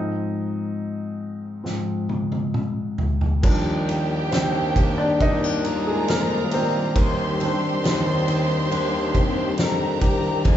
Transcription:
0.00 1.62 G#2 soft
0.00 1.62 F3 soft
0.00 1.63 C4 soft
0.00 2.95 D#4 medium
0.00 2.94 D#5 medium
1.64 2.04 G#2 soft
1.64 2.04 F3 soft
1.64 2.05 C4 soft
1.64 snare soft
2.09 high tom medium
2.32 high tom medium
2.54 mid tom medium
2.98 floor tom medium
3.21 floor tom medium
3.43 4.28 D#2 medium
3.43 10.56 D#3 medium
3.43 6.94 D#3 medium
3.43 4.72 F3 soft
3.43 10.41 G3 medium
3.43 4.72 G3 soft
3.43 6.92 A#3 medium
3.43 4.72 D4 medium
3.43 5.60 G4 medium
3.43 5.19 G4 medium
3.43 5.60 G5 medium
3.43 kick loud
3.43 crash medium
3.89 4.76 A#3 medium
3.89 ride medium
4.31 5.16 D#2 medium
4.31 4.95 C4 medium
4.31 5.22 D4 medium
4.31 5.00 C5 medium
4.31 snare loud
4.31 ride medium
4.76 5.65 A#3 medium
4.76 kick medium
4.76 ride medium
4.98 5.04 D4 medium
4.98 5.03 D5 medium
5.21 6.04 D#2 medium
5.21 5.44 C4 medium
5.21 5.83 D#4 medium
5.21 6.94 F4 medium
5.21 5.89 D#5 medium
5.21 kick medium
5.21 ride medium
5.44 6.08 D4 soft
5.65 7.05 A#3 medium
5.65 6.93 A#4 medium
5.65 6.93 A#5 medium
5.65 ride medium
5.87 6.07 G#3 medium
5.87 6.07 G#4 medium
6.07 6.53 F2 medium
6.07 6.50 A#3 medium
6.07 7.43 D4 medium
6.07 6.49 A#4 medium
6.07 snare loud
6.07 ride medium
6.51 6.92 A#2 medium
6.51 7.39 C4 medium
6.51 10.01 G4 medium
6.51 9.12 C5 medium
6.51 ride medium
6.94 7.52 D#2 loud
6.94 10.48 D#3 medium
6.94 10.56 C4 medium
6.94 10.41 G4 medium
6.94 9.54 C5 medium
6.94 9.54 C6 medium
6.94 kick loud
6.94 ride medium
7.40 8.68 D#3 medium
7.40 8.28 C4 medium
7.40 8.68 C4 soft
7.40 8.68 D4 medium
7.40 ride medium
7.83 8.67 D#2 loud
7.83 8.70 D4 medium
7.83 snare loud
7.83 ride medium
8.28 9.15 C4 medium
8.28 ride medium
8.70 9.54 D#2 loud
8.70 9.57 D4 medium
8.70 ride medium
9.15 10.56 C4 medium
9.15 kick medium
9.15 ride medium
9.57 9.98 F2 medium
9.57 10.54 D4 medium
9.57 10.44 A#4 medium
9.57 10.44 A#5 medium
9.57 snare loud
9.57 ride medium
10.01 10.42 C2 medium
10.01 10.54 G4 medium
10.01 kick medium
10.01 ride medium
10.44 10.56 F2 medium
10.44 10.56 F2 loud
10.44 10.56 F3 medium
10.44 10.56 F4 medium
10.44 10.56 G#4 medium
10.44 10.56 G#5 medium
10.44 kick loud
10.44 ride medium

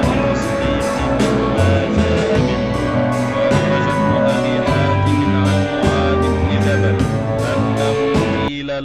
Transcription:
0.00 0.37 B1 loud
0.00 0.60 B2 medium
0.00 1.96 B2 medium
0.00 0.41 E3 medium
0.00 1.24 F#3 medium
0.00 1.18 A3 medium
0.00 1.86 B3 medium
0.00 2.30 C#5 medium
0.00 2.30 E5 medium
0.00 2.30 A5 medium
0.00 kick loud
0.00 closed hi-hat medium
0.00 maracas medium
0.05 1.05 C#4 medium
0.42 0.78 E3 medium
0.42 closed hi-hat medium
0.60 0.78 B1 medium
0.60 7.75 B2 medium
0.60 maracas soft
0.79 1.58 E3 medium
0.79 closed hi-hat medium
0.79 maracas medium
0.99 1.50 B1 medium
1.05 1.54 B3 medium
1.19 1.96 A3 medium
1.19 snare loud
1.19 closed hi-hat medium
1.19 maracas soft
1.25 8.02 F#3 medium
1.58 1.74 F#2 medium
1.58 2.36 E3 medium
1.58 closed hi-hat medium
1.58 maracas medium
1.86 7.55 B3 medium
1.96 2.13 E2 medium
1.96 2.36 A3 medium
1.96 snare medium
2.16 snare medium
2.35 2.86 B1 medium
2.35 4.29 B2 medium
2.35 4.65 C#5 medium
2.35 4.65 B5 medium
2.35 kick medium
2.35 crash medium
2.74 4.68 D4 medium
2.74 closed hi-hat soft
2.94 3.27 B2 medium
3.12 3.88 C#5 medium
3.12 closed hi-hat soft
3.50 4.11 G#1 medium
3.50 4.29 B3 medium
3.50 4.27 F#4 medium
3.50 kick medium
3.50 snare loud
3.50 closed hi-hat medium
3.89 4.67 C#5 medium
3.89 closed hi-hat medium
4.09 4.60 B2 medium
4.28 4.65 D4 medium
4.28 4.67 F#4 medium
4.28 closed hi-hat medium
4.66 5.18 G1 medium
4.66 6.61 G3 medium
4.66 5.44 E4 medium
4.66 6.98 G5 medium
4.66 6.97 A#5 medium
4.66 kick medium
4.66 closed hi-hat medium
5.06 7.00 D4 medium
5.06 closed hi-hat medium
5.26 5.59 G2 medium
5.45 5.81 D4 medium
5.45 6.22 A#4 medium
5.45 closed hi-hat medium
5.83 6.44 E1 medium
5.83 6.60 G4 medium
5.83 6.67 G4 medium
5.83 kick medium
5.83 snare loud
5.83 closed hi-hat medium
6.22 7.00 A#4 medium
6.22 closed hi-hat medium
6.42 6.92 G2 medium
6.61 7.00 G4 medium
6.61 closed hi-hat medium
6.99 7.50 A1 medium
6.99 8.48 A2 medium
6.99 8.48 C#5 medium
6.99 8.48 E5 medium
6.99 8.48 A5 medium
6.99 kick medium
6.99 closed hi-hat medium
7.38 8.48 C#4 medium
7.38 closed hi-hat medium
7.57 7.91 A2 medium
7.77 8.48 A4 medium
7.77 closed hi-hat soft
8.14 8.48 F#1 medium
8.14 8.48 B3 medium
8.14 8.48 E4 medium
8.14 kick medium
8.14 snare loud
8.14 closed hi-hat medium

